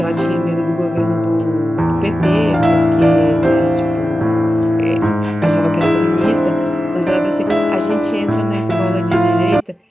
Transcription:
0.00 0.97 A2 medium
0.00 2.20 E3 soft
0.00 0.14 C4 medium
0.00 2.23 D4 medium
0.00 0.19 E4 medium
0.00 0.15 C5 medium
0.00 2.23 D5 medium
0.00 2.63 E5 medium
0.17 1.35 C4 soft
0.17 1.36 E4 soft
0.17 1.35 G4 soft
0.17 1.35 C5 medium
0.97 2.57 A2 soft
1.78 4.98 E2 medium
2.20 2.99 E3 soft
2.20 2.53 D4 medium
2.20 2.57 D5 medium
2.54 2.61 F5 medium
2.60 4.17 A2 soft
2.60 3.04 E5 medium
2.64 3.00 E4 medium
3.00 4.57 E3 soft
3.00 3.39 D4 medium
3.00 3.43 D5 medium
3.43 4.59 C4 soft
3.43 4.59 E4 soft
3.43 4.59 G4 soft
3.43 4.59 C5 medium
4.21 4.99 A2 medium
5.02 8.25 G#2 medium
5.42 7.02 E3 soft
5.42 5.81 D4 medium
5.42 5.84 D5 medium
5.81 7.43 G#3 medium
5.81 6.24 E5 loud
5.86 6.22 E4 medium
6.21 6.62 C4 medium
6.21 7.06 D4 medium
6.21 6.60 C5 medium
7.07 7.45 D4 medium
7.07 7.49 D5 medium
7.47 8.27 G#3 medium
7.47 7.87 E4 medium
7.47 7.91 E5 medium
7.89 8.27 D4 medium
7.89 8.28 D5 medium
8.28 9.10 A2 medium
8.69 9.51 F3 soft
8.69 9.09 E4 medium
8.69 9.13 E5 medium
9.11 9.61 A2 soft
9.11 9.52 F4 medium
9.11 9.55 F5 medium
9.52 9.61 F3 soft
9.52 9.61 D4 medium
9.52 9.61 D5 medium

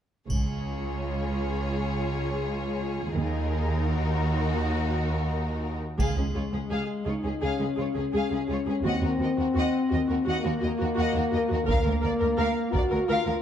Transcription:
0.29 3.10 C#2 soft
0.29 0.97 C#2 soft
0.29 3.10 F4 soft
0.29 3.81 G#4 soft
0.29 3.10 C#5 soft
0.29 taiko soft
0.29 triangle soft
3.14 5.79 D#2 medium
3.14 3.81 D#2 soft
3.14 5.75 D#4 medium
3.14 5.75 A#4 medium
3.86 5.80 F#4 medium
5.98 6.15 C#2 soft
5.98 6.06 C#2 soft
5.98 7.03 G#3 medium
5.98 6.15 G#4 soft
5.98 6.16 G#4 soft
5.98 6.16 F5 soft
5.98 taiko soft
5.98 triangle soft
6.16 6.24 C#2 soft
6.16 6.25 C#4 soft
6.16 6.24 G#4 soft
6.34 6.42 C#2 soft
6.34 6.43 F4 soft
6.34 6.41 G#4 soft
6.34 6.43 C#5 soft
6.52 6.60 C#2 soft
6.52 6.60 C#4 soft
6.52 6.60 G#4 soft
6.70 6.78 C#2 soft
6.70 6.87 G#4 soft
6.70 6.88 F5 soft
7.05 7.14 C#2 soft
7.05 7.43 D#4 soft
7.05 7.13 F4 soft
7.05 7.13 G#4 soft
7.05 7.14 C#5 soft
7.23 7.31 C#2 soft
7.23 7.31 C#4 soft
7.23 7.31 G#4 soft
7.23 7.33 G#4 soft
7.41 7.50 C#2 soft
7.41 8.85 C#4 soft
7.41 7.57 G#4 soft
7.41 7.59 G#4 soft
7.41 7.59 F5 soft
7.58 7.68 C#2 soft
7.58 7.67 C#4 soft
7.58 7.66 G#4 soft
7.58 7.68 G#4 soft
7.76 7.85 C#2 soft
7.76 7.85 F4 soft
7.76 7.83 G#4 soft
7.80 7.87 C#5 soft
7.94 8.03 C#2 soft
7.94 8.03 C#4 soft
7.94 8.02 G#4 soft
7.94 8.05 G#4 soft
8.12 8.21 C#2 soft
8.12 8.29 G#4 soft
8.12 8.31 G#4 soft
8.12 8.31 F5 soft
8.30 8.39 C#2 soft
8.30 8.39 C#4 soft
8.30 8.37 G#4 soft
8.35 8.41 G#4 soft
8.48 8.57 C#2 soft
8.48 8.57 F4 soft
8.48 8.55 G#4 soft
8.52 8.58 C#5 soft
8.66 8.74 C#2 soft
8.66 8.75 C#4 soft
8.66 8.73 G#4 soft
8.70 8.76 G#4 soft
8.83 9.01 D#2 medium
8.83 8.92 D#2 soft
8.83 10.26 C4 medium
8.83 9.00 F#4 soft
8.83 9.02 D#5 soft
8.88 9.03 F#5 soft
9.01 9.09 D#2 soft
9.01 9.09 F#4 soft
9.01 9.10 F#4 soft
9.01 9.11 A#4 soft
9.19 9.27 D#2 soft
9.19 9.26 F#4 soft
9.19 9.28 A#4 soft
9.19 9.29 D#5 soft
9.37 9.45 D#2 soft
9.37 9.44 F#4 soft
9.37 9.47 F#4 soft
9.37 9.47 A#4 soft
9.54 9.63 D#2 medium
9.54 9.71 F#4 soft
9.54 9.73 F#5 soft
9.59 9.74 D#5 medium
9.89 9.99 D#2 soft
9.89 9.96 F#4 soft
9.89 9.99 D#5 soft
9.94 10.01 A#4 soft
10.07 10.16 D#2 soft
10.07 10.14 F#4 soft
10.07 10.17 A#4 soft
10.11 10.18 F#4 soft
10.24 10.34 D#2 medium
10.24 10.41 F#4 medium
10.24 10.44 F#5 medium
10.28 11.66 A#3 medium
10.28 10.44 D#5 medium
10.43 10.52 D#2 soft
10.43 10.50 F#4 soft
10.43 10.52 F#4 soft
10.43 10.52 A#4 soft
10.60 10.69 D#2 soft
10.60 10.67 F#4 soft
10.60 10.69 D#5 soft
10.65 10.72 A#4 soft
10.78 10.88 D#2 soft
10.78 10.85 F#4 soft
10.78 10.87 A#4 soft
10.83 10.89 F#4 soft
10.95 11.05 D#2 medium
10.95 11.11 F#4 medium
10.95 11.14 F#5 medium
11.01 11.16 D#5 medium
11.12 11.22 D#2 soft
11.12 11.20 F#4 soft
11.16 11.25 F#4 medium
11.16 11.23 A#4 medium
11.31 11.40 D#2 soft
11.31 11.38 F#4 soft
11.31 11.40 D#5 soft
11.37 11.43 A#4 medium
11.48 11.58 D#2 soft
11.48 11.55 F#4 medium
11.48 11.58 A#4 medium
11.54 11.60 F#4 medium
11.66 11.84 D2 medium
11.66 11.75 D2 medium
11.66 12.72 A#3 medium
11.66 11.82 A#4 soft
11.66 11.85 F5 medium
11.66 taiko medium
11.70 11.86 F5 medium
11.83 11.93 D2 soft
11.83 11.90 A#4 soft
11.83 11.93 A#4 soft
11.90 11.96 A#4 soft
12.01 12.10 D2 soft
12.01 12.09 A#4 soft
12.01 12.11 D5 soft
12.06 12.13 D5 soft
12.20 12.28 D2 soft
12.20 12.27 A#4 soft
12.24 12.30 A#4 soft
12.37 12.45 D2 medium
12.37 12.54 A#4 medium
12.37 12.54 F5 medium
12.42 12.57 F5 medium
12.72 12.81 D2 soft
12.72 13.09 F#4 medium
12.72 12.80 A#4 soft
12.72 12.80 D5 soft
12.72 taiko soft
12.78 12.84 D5 soft
12.90 12.98 D2 soft
12.90 12.97 A#4 soft
12.90 12.99 A#4 soft
12.95 13.02 A#4 soft
13.08 13.16 D2 medium
13.08 13.41 F4 medium
13.08 13.24 A#4 medium
13.08 13.26 F5 medium
13.08 13.27 F5 medium
13.25 13.34 D2 soft
13.25 13.33 A#4 soft
13.25 13.34 A#4 soft
13.25 13.36 A#4 soft

